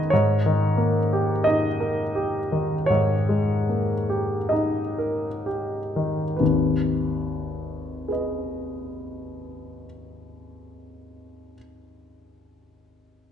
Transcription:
0, 0, Header, 1, 2, 480
1, 0, Start_track
1, 0, Key_signature, 5, "minor"
1, 0, Tempo, 1333333
1, 38, Time_signature, 4, 2, 24, 8
1, 518, Tempo, 1452785
1, 998, Tempo, 1639344
1, 1478, Tempo, 1863354
1, 1958, Tempo, 1680672
1, 2438, Tempo, 1734104
1, 3398, Tempo, 1643836
1, 3914, End_track
2, 0, Start_track
2, 0, Title_t, "Grand piano"
2, 0, Program_c, 0, 0
2, 0, Control_c, 0, 64, 127
2, 0, Note_on_c, 0, 51, 36
2, 0, Note_on_c, 0, 59, 37
2, 0, Note_on_c, 0, 63, 40
2, 0, Note_on_c, 0, 68, 37
2, 0, Note_on_c, 0, 71, 39
2, 0, Note_on_c, 0, 75, 59
2, 0, Note_on_c, 0, 76, 53
2, 37, Note_on_c, 0, 73, 61
2, 41, Note_off_c, 0, 51, 0
2, 46, Control_c, 0, 64, 0
2, 47, Note_off_c, 0, 68, 0
2, 48, Note_off_c, 0, 59, 0
2, 48, Note_off_c, 0, 71, 0
2, 48, Note_on_c, 0, 44, 44
2, 49, Note_off_c, 0, 63, 0
2, 49, Note_off_c, 0, 75, 0
2, 49, Note_off_c, 0, 76, 0
2, 132, Control_c, 0, 64, 127
2, 166, Note_on_c, 0, 51, 34
2, 279, Note_on_c, 0, 58, 36
2, 352, Note_off_c, 0, 51, 0
2, 406, Note_on_c, 0, 67, 35
2, 471, Note_off_c, 0, 58, 0
2, 518, Note_off_c, 0, 73, 0
2, 519, Note_on_c, 0, 75, 59
2, 529, Note_on_c, 0, 63, 36
2, 591, Note_off_c, 0, 67, 0
2, 638, Note_on_c, 0, 70, 37
2, 708, Note_off_c, 0, 63, 0
2, 754, Note_on_c, 0, 67, 33
2, 825, Note_off_c, 0, 70, 0
2, 876, Note_on_c, 0, 51, 32
2, 949, Note_off_c, 0, 67, 0
2, 989, Note_off_c, 0, 44, 0
2, 989, Note_on_c, 0, 73, 56
2, 998, Note_off_c, 0, 75, 0
2, 1001, Note_on_c, 0, 44, 36
2, 1069, Note_off_c, 0, 51, 0
2, 1114, Note_on_c, 0, 56, 31
2, 1232, Note_on_c, 0, 58, 28
2, 1305, Note_off_c, 0, 56, 0
2, 1351, Note_on_c, 0, 67, 32
2, 1428, Note_off_c, 0, 58, 0
2, 1466, Note_on_c, 0, 75, 44
2, 1474, Note_off_c, 0, 73, 0
2, 1476, Note_on_c, 0, 63, 31
2, 1546, Note_off_c, 0, 67, 0
2, 1595, Note_on_c, 0, 70, 29
2, 1668, Note_off_c, 0, 63, 0
2, 1715, Note_off_c, 0, 75, 0
2, 1717, Note_on_c, 0, 67, 27
2, 1797, Note_off_c, 0, 70, 0
2, 1846, Note_on_c, 0, 51, 27
2, 1913, Note_off_c, 0, 67, 0
2, 1949, Note_off_c, 0, 44, 0
2, 1951, Note_on_c, 0, 71, 38
2, 1959, Note_off_c, 0, 51, 0
2, 1959, Note_on_c, 0, 39, 33
2, 1960, Note_on_c, 0, 32, 33
2, 1967, Control_c, 0, 64, 0
2, 2057, Control_c, 0, 64, 127
2, 2440, Note_on_c, 0, 68, 30
2, 2441, Note_off_c, 0, 71, 0
2, 2445, Note_on_c, 0, 71, 28
2, 2452, Note_on_c, 0, 75, 28
2, 2928, Note_off_c, 0, 39, 0
2, 2929, Note_off_c, 0, 32, 0
2, 3395, Note_off_c, 0, 68, 0
2, 3400, Note_off_c, 0, 71, 0
2, 3407, Note_off_c, 0, 75, 0
2, 3914, End_track
0, 0, End_of_file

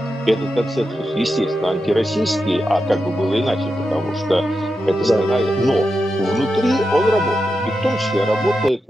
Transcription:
0, 0, Header, 1, 5, 480
1, 0, Start_track
1, 0, Key_signature, 5, "minor"
1, 0, Tempo, 1084991
1, 404, Tempo, 1001669
1, 884, Time_signature, 3, 2, 24, 8
1, 884, Tempo, 956938
1, 2335, Key_signature, 1, "minor"
1, 4279, End_track
2, 0, Start_track
2, 0, Title_t, "Violin"
2, 0, Program_c, 0, 40
2, 0, Note_on_c, 0, 76, 33
2, 401, Note_on_c, 0, 75, 40
2, 408, Note_off_c, 0, 76, 0
2, 2333, Note_off_c, 0, 75, 0
2, 2337, Note_on_c, 0, 76, 41
2, 2815, Note_on_c, 0, 79, 48
2, 2822, Note_off_c, 0, 76, 0
2, 3768, Note_on_c, 0, 78, 53
2, 3775, Note_off_c, 0, 79, 0
2, 4002, Note_off_c, 0, 78, 0
2, 4005, Note_on_c, 0, 78, 48
2, 4248, Note_on_c, 0, 81, 46
2, 4256, Note_off_c, 0, 78, 0
2, 4279, Note_off_c, 0, 81, 0
2, 4279, End_track
3, 0, Start_track
3, 0, Title_t, "Violin"
3, 0, Program_c, 1, 40
3, 0, Note_on_c, 1, 73, 32
3, 1365, Note_on_c, 1, 71, 43
3, 1373, Note_off_c, 1, 73, 0
3, 2330, Note_off_c, 1, 71, 0
3, 2333, Note_on_c, 1, 71, 43
3, 2573, Note_on_c, 1, 74, 43
3, 2581, Note_off_c, 1, 71, 0
3, 3285, Note_on_c, 1, 76, 46
3, 3293, Note_off_c, 1, 74, 0
3, 3764, Note_off_c, 1, 76, 0
3, 3767, Note_on_c, 1, 76, 44
3, 4279, Note_off_c, 1, 76, 0
3, 4279, End_track
4, 0, Start_track
4, 0, Title_t, "Viola"
4, 0, Program_c, 2, 41
4, 0, Note_on_c, 2, 58, 49
4, 165, Note_on_c, 2, 61, 40
4, 171, Note_off_c, 2, 58, 0
4, 405, Note_on_c, 2, 67, 49
4, 412, Note_off_c, 2, 61, 0
4, 884, Note_on_c, 2, 63, 57
4, 891, Note_off_c, 2, 67, 0
4, 1360, Note_off_c, 2, 63, 0
4, 1363, Note_on_c, 2, 61, 51
4, 1848, Note_on_c, 2, 63, 62
4, 1855, Note_off_c, 2, 61, 0
4, 2334, Note_off_c, 2, 63, 0
4, 2339, Note_on_c, 2, 67, 73
4, 3040, Note_off_c, 2, 67, 0
4, 3053, Note_on_c, 2, 69, 59
4, 3287, Note_on_c, 2, 71, 65
4, 3295, Note_off_c, 2, 69, 0
4, 3764, Note_on_c, 2, 72, 78
4, 3772, Note_off_c, 2, 71, 0
4, 4279, Note_off_c, 2, 72, 0
4, 4279, End_track
5, 0, Start_track
5, 0, Title_t, "Cello"
5, 0, Program_c, 3, 42
5, 0, Note_on_c, 3, 49, 35
5, 401, Note_on_c, 3, 51, 36
5, 407, Note_off_c, 3, 49, 0
5, 877, Note_off_c, 3, 51, 0
5, 879, Note_on_c, 3, 44, 43
5, 2312, Note_off_c, 3, 44, 0
5, 2338, Note_on_c, 3, 43, 44
5, 3747, Note_off_c, 3, 43, 0
5, 3765, Note_on_c, 3, 45, 48
5, 4279, Note_off_c, 3, 45, 0
5, 4279, End_track
0, 0, End_of_file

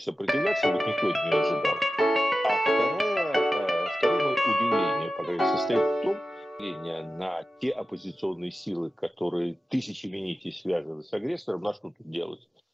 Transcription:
0, 0, Header, 1, 3, 480
1, 0, Start_track
1, 0, Key_signature, 2, "major"
1, 0, Tempo, 339559
1, 428, Time_signature, 4, 2, 24, 8
1, 17271, End_track
2, 0, Start_track
2, 0, Title_t, "Clean electric guitar"
2, 0, Program_c, 0, 27
2, 418, Note_on_c, 0, 74, 101
2, 645, Note_off_c, 0, 74, 0
2, 660, Note_on_c, 0, 76, 92
2, 889, Note_off_c, 0, 76, 0
2, 895, Note_on_c, 0, 78, 100
2, 965, Note_off_c, 0, 78, 0
2, 1134, Note_on_c, 0, 74, 95
2, 1362, Note_off_c, 0, 74, 0
2, 1386, Note_on_c, 0, 74, 91
2, 1608, Note_off_c, 0, 74, 0
2, 1626, Note_on_c, 0, 76, 99
2, 1848, Note_off_c, 0, 76, 0
2, 1861, Note_on_c, 0, 74, 98
2, 2307, Note_off_c, 0, 74, 0
2, 2329, Note_on_c, 0, 73, 101
2, 2400, Note_off_c, 0, 73, 0
2, 2569, Note_on_c, 0, 73, 91
2, 2640, Note_off_c, 0, 73, 0
2, 2805, Note_on_c, 0, 69, 78
2, 3035, Note_off_c, 0, 69, 0
2, 3051, Note_on_c, 0, 73, 93
2, 3278, Note_off_c, 0, 73, 0
2, 3279, Note_on_c, 0, 71, 84
2, 3520, Note_off_c, 0, 71, 0
2, 3525, Note_on_c, 0, 69, 86
2, 3754, Note_off_c, 0, 69, 0
2, 3758, Note_on_c, 0, 73, 92
2, 4102, Note_off_c, 0, 73, 0
2, 4241, Note_on_c, 0, 74, 101
2, 4472, Note_off_c, 0, 74, 0
2, 4479, Note_on_c, 0, 76, 99
2, 4549, Note_off_c, 0, 76, 0
2, 4727, Note_on_c, 0, 78, 92
2, 4955, Note_off_c, 0, 78, 0
2, 4974, Note_on_c, 0, 74, 90
2, 5045, Note_off_c, 0, 74, 0
2, 5213, Note_on_c, 0, 74, 85
2, 5457, Note_off_c, 0, 74, 0
2, 5457, Note_on_c, 0, 76, 94
2, 5695, Note_off_c, 0, 76, 0
2, 5701, Note_on_c, 0, 74, 88
2, 5918, Note_off_c, 0, 74, 0
2, 5935, Note_on_c, 0, 74, 79
2, 6159, Note_off_c, 0, 74, 0
2, 6178, Note_on_c, 0, 73, 88
2, 7564, Note_off_c, 0, 73, 0
2, 17271, End_track
3, 0, Start_track
3, 0, Title_t, "Upright piano"
3, 0, Program_c, 1, 0
3, 894, Note_on_c, 1, 62, 71
3, 896, Note_on_c, 1, 66, 64
3, 906, Note_on_c, 1, 69, 74
3, 1235, Note_off_c, 1, 62, 0
3, 1236, Note_off_c, 1, 66, 0
3, 1241, Note_off_c, 1, 69, 0
3, 1857, Note_on_c, 1, 62, 69
3, 1859, Note_on_c, 1, 66, 62
3, 1869, Note_on_c, 1, 69, 76
3, 2195, Note_off_c, 1, 62, 0
3, 2196, Note_off_c, 1, 66, 0
3, 2201, Note_off_c, 1, 69, 0
3, 2812, Note_on_c, 1, 61, 71
3, 2819, Note_on_c, 1, 64, 66
3, 2823, Note_on_c, 1, 69, 81
3, 3151, Note_off_c, 1, 61, 0
3, 3155, Note_off_c, 1, 64, 0
3, 3157, Note_off_c, 1, 69, 0
3, 3766, Note_on_c, 1, 61, 67
3, 3773, Note_on_c, 1, 64, 62
3, 3777, Note_on_c, 1, 69, 73
3, 4107, Note_off_c, 1, 61, 0
3, 4111, Note_off_c, 1, 64, 0
3, 4113, Note_off_c, 1, 69, 0
3, 4731, Note_on_c, 1, 62, 64
3, 4735, Note_on_c, 1, 66, 65
3, 4742, Note_on_c, 1, 69, 75
3, 5070, Note_off_c, 1, 62, 0
3, 5072, Note_off_c, 1, 66, 0
3, 5075, Note_off_c, 1, 69, 0
3, 5696, Note_on_c, 1, 62, 62
3, 5701, Note_on_c, 1, 66, 62
3, 5706, Note_on_c, 1, 69, 81
3, 6033, Note_off_c, 1, 62, 0
3, 6035, Note_off_c, 1, 66, 0
3, 6037, Note_off_c, 1, 69, 0
3, 6659, Note_on_c, 1, 61, 70
3, 6661, Note_on_c, 1, 64, 66
3, 6667, Note_on_c, 1, 69, 77
3, 6995, Note_off_c, 1, 61, 0
3, 6996, Note_off_c, 1, 64, 0
3, 6999, Note_off_c, 1, 69, 0
3, 7620, Note_on_c, 1, 61, 78
3, 7628, Note_on_c, 1, 64, 72
3, 7628, Note_on_c, 1, 78, 66
3, 7635, Note_on_c, 1, 66, 89
3, 7848, Note_off_c, 1, 78, 0
3, 7869, Note_on_c, 1, 76, 66
3, 7957, Note_off_c, 1, 61, 0
3, 7961, Note_off_c, 1, 64, 0
3, 7965, Note_off_c, 1, 66, 0
3, 8086, Note_on_c, 1, 62, 76
3, 8089, Note_off_c, 1, 76, 0
3, 8113, Note_on_c, 1, 66, 67
3, 8140, Note_on_c, 1, 69, 89
3, 14006, Note_off_c, 1, 62, 0
3, 14019, Note_off_c, 1, 66, 0
3, 14033, Note_off_c, 1, 69, 0
3, 17271, End_track
0, 0, End_of_file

